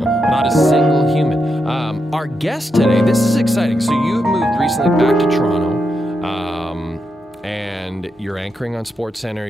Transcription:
grand piano
Already playing: A#2 G#3 C#4 C5
0.06 F5
0.23 G#5
0.42 F5
0.55 D#3 C#4
0.61 F#4 D#5
0.72 F5
2.74 A#2 G#3
2.81 C#4 C5
3.88 C6
4.25 A#5
4.42 G#5
4.60 G5
4.80 F5
4.85 F3
4.93 D#4
5.01 G4
5.08 G#4

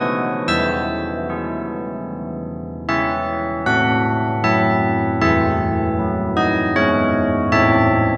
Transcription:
church bells
Already playing: B3 F#4 A4 D#5 D#6
0.48 E3 E5 E6
1.29 E4 G#4
2.88 C#4 G#4 E5
3.66 A3 F#5
4.44 F#3 E5
5.22 E3 G#4 E5
5.99 F#3
6.37 D#5
6.76 G#3 C#5
7.52 A3 A4 E5

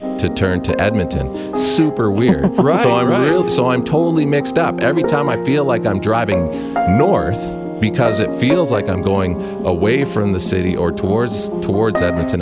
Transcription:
upright piano
Already playing: C3 G3 A#3 C4 D#4 D#5 F5
0.03 C4
0.27 A#3
0.48 C4
0.69 A#3 C5
0.91 C4
1.12 G3
1.34 D#4
1.53 C3 G#4
1.77 C4
1.98 A#3
2.20 C4
2.43 A#3
2.64 C4
2.85 F3 G4
3.08 F4
3.28 F3 G#4
3.52 C4
3.75 A#3
3.96 C4
4.18 A#3
4.40 C4
4.61 F3
4.82 F4
4.97 C5
5.04 A#2 A#4
5.24 F3
5.47 D#3
5.68 F3
5.88 D#3
6.11 F3
6.32 A#3 C#5
6.53 C#4
6.76 A#3 F5
6.98 F3
7.19 D#3
7.42 F3
7.64 D#3
7.87 F3
8.05 A#3 D#5
8.28 C#4
8.50 C#3 C#5
8.73 G#3
8.95 G3
9.16 G#3
9.37 G3
9.59 G#3
9.81 F3
10.01 F4
10.24 F3
10.46 G#3
10.66 G3
10.89 G#3
11.10 G3
11.31 G#3
11.52 F3
11.74 F4
11.95 C3 D#5
12.16 C4

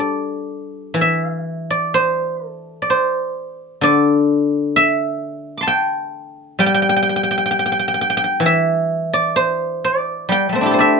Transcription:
guzheng
Already playing: G3 D4 G4 A4 G5
0.00 D5
0.94 E3
1.01 E5
1.70 D5
1.94 C5
2.50 A4
2.82 D5
2.90 C5
3.81 D3 D5
4.76 E5
5.58 C6 D6
5.62 A5
5.67 G5
6.59 G3 G5
6.66 G5
6.74 G5
6.82 G5
6.89 G5
6.96 G5
7.03 G5
7.09 G5
7.16 G5
7.23 G5
7.31 G5
7.38 G5
7.46 G5
7.51 G5
7.59 G5
7.66 G5
7.72 G5
7.79 G5
7.88 G5
7.94 G5
8.01 G5
8.10 G5
8.17 G5
8.24 G5
8.40 E3
8.46 E5
9.13 D5
9.36 C5
9.84 D5
10.29 G3 G5
10.49 G3 A3
10.55 C4
10.61 D4 E4
10.66 G4
10.71 A4 C5
10.79 D5 E5

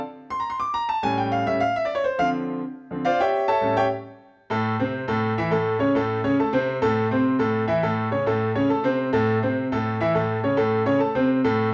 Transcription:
grand piano
0.30 C6
0.40 A#5
0.50 C6
0.60 D6
0.74 A#5
0.89 A5
1.03 A2 G3 C#4 G#5
1.18 G5
1.32 F5
1.46 A2 G3 C#4 E5
1.60 F5
1.76 E5
1.85 D5
1.95 C#5
2.04 C5
2.18 D3 F3 C4 F5
2.91 D3 F3 C4
3.05 F4 C5 D5 F5
3.20 G4 C#5 E5 G5
3.48 A4 C#5 E5 A5
3.61 A2 G3 C#4
3.77 G4 C#5 E5 G5
4.50 A2 A3 A4
4.79 C3 C4 C5
5.08 A2 A3 A4
5.38 E3 E4 E5
5.51 A2 A3 A4
5.79 C#3 C#4 C#5
5.95 A2 A3 A4
6.24 C#3 C#4 C#5
6.39 A3 A4 A5
6.53 C3 C4 C5
6.82 A2 A3 A4
7.11 C3 C4 C5
7.39 A2 A3 A4
7.68 E3 E4 E5
7.83 A2 A3 A4
8.11 C#3 C#4 C#5
8.26 A2 A3 A4
8.55 C#3 C#4 C#5
8.69 A3 A4 A5
8.83 C3 C4 C5
9.13 A2 A3 A4
9.42 C3 C4 C5
9.72 A2 A3 A4
10.00 E3 E4 E5
10.14 A2 A3 A4
10.43 C#3 C#4 C#5
10.57 A2 A3 A4
10.86 C#3 C#4 C#5
10.99 A3 A4 A5
11.15 C3 C4 C5
11.44 A2 A3 A4

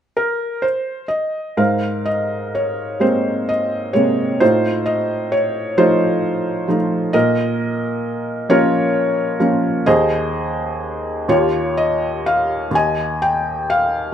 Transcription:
felt piano
0.17 A#4
0.62 C5
1.08 D#5
1.57 G#2 A#4 C5 F5
2.06 D#5
2.55 C#5
3.00 G#3 A#3 C4 C5
3.49 D#5
3.93 C3 G#3 A#3 C#5
4.40 A2 D#4 F4 C5
4.86 D#5
5.32 C#5
5.77 F3 A3 D#4 F4 C5
6.68 F3 A3 D#4
7.13 A#2 A#4 D#5
8.49 F3 A#3 C#4 F4 A#4 C#5
9.40 F3 A#3 C#4
9.86 D#2 G#4 C5 D#5
11.28 D#2 F4 G4 C#5
11.77 D#5
12.26 F5
12.71 D#2
12.75 D#5 G#5
13.22 G5
13.70 F5

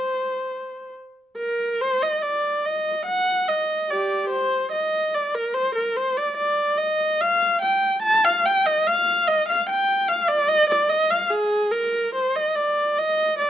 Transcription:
viola
Already playing: C5
1.38 A#4
1.81 C5
2.02 D#5
2.22 D5
2.65 D#5
3.06 F#5
3.48 D#5
3.90 G4 D5
4.30 C5
4.72 D#5
5.15 D5
5.35 A#4
5.54 C5
5.75 A#4
5.96 C5
6.17 D5
6.37 D5
6.78 D#5
7.20 F5
7.62 G5
8.03 A5
8.25 F5
8.45 G5
8.66 D#5
8.87 F5
9.27 D#5
9.49 F5
9.69 G5
10.09 F5
10.28 D5
10.48 D#5
10.70 D5
10.89 D#5
11.10 F5
11.30 G#4
11.72 A#4
12.15 C5
12.36 D#5
12.56 D5
12.98 D#5
13.39 D5

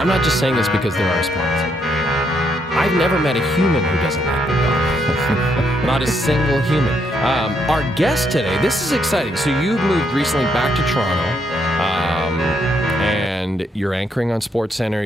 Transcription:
pipe organ
Already playing: B4
0.06 B1 B2 G#4
0.50 G#2 G#3 B4
0.93 F#2 F#3 A#4 D#5
1.37 E2 E3 C#5
1.81 D#2 D#3 G#4 B4
2.03 C#2 C#3
2.25 E2 E3
2.69 D#2 D#3 G4 A#4
2.93 C#2 C#3
3.14 A#4
3.36 D#2 D#3
3.58 E2 E3
3.81 D#2 D#3
4.24 C#2 C#3
4.47 B1 B2 G#4 B4
4.68 D#2 D#3
5.12 C#2 C#3
5.34 B1 B2 F#4
5.55 E4
5.77 D#4
6.00 F#4
6.22 A#1 A#2 E4 C#5
6.67 B1 B2 G#4
6.89 F#4
7.11 C#2 C#3 E4 E5
7.55 A#1 A#2 C#5
8.00 B1 B2 B4 D#5
8.44 C#2 C#3 A#4
8.87 D#2 D#3 G#4 B4
9.10 F#4
9.32 C#2 C#3 A#4 C#5
9.76 E2 E3 G#4 B4
10.19 D#2 D#3 D#5
10.41 C#2 C#3
10.61 B1 B2
11.07 F#2 F#3
11.50 E2 E3 C#5
11.94 D#2 D#3 B4
12.16 A#4
12.37 C#2 C#3 F#4 C#5
12.59 B1 B2
12.81 D#2 D#3 E4

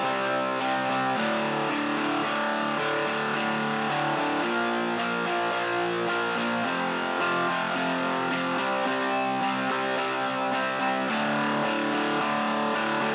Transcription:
overdriven electric guitar
0.03 C3 G3 C4
0.60 C3 G3 C4
0.89 C3 G3 C4
1.16 D2 A2 D3
1.68 D2 A2 D3
1.96 D2 A2 D3
2.22 D2 A2 D3
2.77 D2 A2 D3
3.06 D2 A2 D3
3.34 D2 A2 D3
3.89 D2 A2 D3
4.16 D2 A2 D3
4.43 A#2 F3 A#3
4.97 A#2 F3 A#3
5.25 A#2 F3 A#3
5.51 A#2 F3 A#3
6.08 A#2 F3 A#3
6.36 A#2 F3 A#3
6.64 F2 C3 F3
7.19 F2 C3 F3
7.48 F2 C3 F3
7.75 F2 C3 F3
8.31 F2 C3 F3
8.58 C3 G3 C4
8.86 C3 G3 C4
9.42 C3 G3 C4
9.70 C3 G3 C4
9.97 C3 G3 C4
10.52 C3 G3 C4
10.79 C3 G3 C4
11.08 D2 A2 D3
11.63 D2 A2 D3
11.92 D2 A2 D3
12.19 D2 A2 D3
12.74 D2 A2 D3
13.00 D2 A2 D3

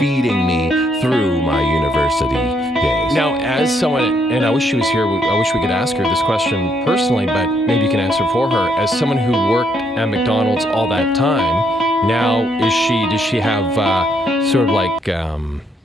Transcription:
clean electric guitar
Already playing: C#4
0.29 B3
0.71 D#4
1.12 C#4
1.53 E4
1.94 E4
2.35 B3
2.76 E4
3.17 C#4
3.58 B3
3.99 D#4
4.40 C#4
4.81 E4
5.22 E4
5.63 B3
6.05 E4
6.46 C#4
6.87 B3
7.28 D#4
7.69 C#4
8.10 E4
8.51 E4
8.92 B3
9.33 E4
9.74 C#4
10.15 B3
10.56 D#4
10.98 C#4
11.39 E4
11.80 E4
12.21 B3
12.62 E4
13.03 D#4
13.45 C#4
13.86 E4
14.27 C#4
14.68 E4

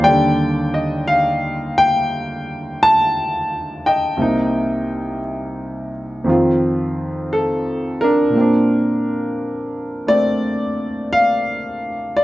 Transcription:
grand piano
Already playing: D#2
0.01 D#3 G3 D5 G5
0.08 D3
0.74 D#5
1.08 F5
1.78 G5
2.83 A5
3.86 D#5 G5
4.17 C2 C3 A#3
4.21 D#4
6.24 F2 D#3 C4
6.29 F4
7.33 A4
8.01 D4 A#4
8.30 A#2 A#3
8.37 C4 D4
10.07 A3 C4 D5
11.13 F5
12.17 D5

